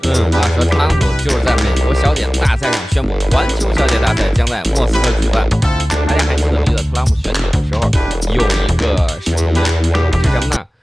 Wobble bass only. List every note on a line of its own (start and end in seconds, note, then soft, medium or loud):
0.03 0.87 E2 loud
1.30 1.45 C2 loud
1.47 2.02 C2 loud
2.05 2.43 C2 loud
3.03 3.30 G1 loud
3.32 3.75 A1 loud
3.78 4.04 C2 loud
4.18 4.33 G1 loud
4.65 5.48 A1 loud
5.91 6.06 D2 medium
6.09 6.64 D2 loud
7.24 7.50 F1 medium
7.93 8.37 E1 loud
8.40 8.66 G1 loud
8.80 8.95 D2 loud
9.26 10.10 E2 loud
10.53 10.57 C2 loud